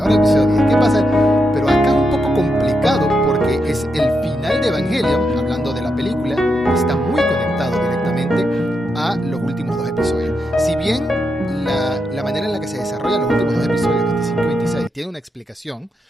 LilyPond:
<<
  \new Staff \with { instrumentName = "Grand piano" } { \time 3/4 \key cis \mixolydian \tempo 4 = 109 << { r2. | r2 cis''16 gis''8. | \key ees \minor r2. | r2. |
r2. | r2. | r2. | r2. |
r2. | } \\ { dis'4 cis'16 b8. dis'4 | eis'2~ eis'8 gis'8 | bes'4 ees''4 des''4 | b'2~ b'8 fis'8 |
aes'4 des''4 ces''4 | bes'2~ bes'8 aes'8 | bes'4 ees''4 des''4 | ces''2~ ces''8 aes'8 |
bes'8. bes'16 aes'4 bes'4 | } >> }
  \new Staff \with { instrumentName = "Grand piano" } { \clef bass \time 3/4 \key cis \mixolydian << { <gis b>4~ <gis b>16 <dis gis>8. <gis b>4 | <gis cis'>2~ <gis cis'>8 r8 | \key ees \minor ges'4. r4. | dis'2~ dis'8 r8 |
ces'4. r4. | d'2~ d'8 r8 | ges'4. r4. | ees'2~ ees'8 r8 |
d'4. r4. | } \\ { <gis,, gis,>8 dis8 gis,8 dis8 gis,4 | cis,8 gis,8 cis8 gis,8 eis4 | ees,8 bes,8 ees8 bes,8 ees8 ges8 | dis,8 b,8 dis8 b,8 dis8 b8 |
f,8 f8 aes8 f8 aes8 f8 | bes,8 f8 bes,8 f8 bes,8 f8 | ees,8 bes,8 ees8 bes,8 ees8 ges8 | aes,8 ees8 aes8 ees8 aes8 ces'8 |
bes,8 f8 bes,8 f8 bes,8 f8 | } >> }
>>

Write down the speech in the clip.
Ahora el episodio 10. ¿Qué pasa? Pero acá es un poco complicado porque es el final de Evangelion, hablando de la película, está muy conectado directamente a los últimos dos episodios. Si bien la, manera en la que se desarrollan los últimos dos episodios, 25 y 26, tiene una explicación